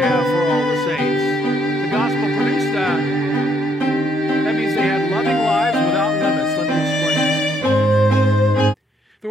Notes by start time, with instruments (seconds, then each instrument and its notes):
0.02 cello D3, viola B3, violin B4 G5
0.49 viola B3, violin G5
0.98 cello D3, viola B3, violin G4 G5
1.44 viola B3, violin G5
1.91 cello D3, viola B3, violin G5
2.38 viola B3, violin G5
2.86 cello D3, viola B3, violin G5
3.33 viola B3, violin G5
3.80 cello D#3, viola C4, violin G4 G5
4.28 viola C4, violin G5
4.77 cello D#3, viola C4, violin G5
5.25 viola C4, violin F5 G5
5.73 cello D#3, viola C4, violin D#5 G5
6.21 viola C4, violin G5
6.68 cello D#3, viola C4, violin D5 G5
7.16 viola C4, violin G5
7.63 cello G#2, viola C4, violin C5 G#5
8.10 viola C4, violin G#5
8.56 cello G#2, viola C4, violin G#4 G#5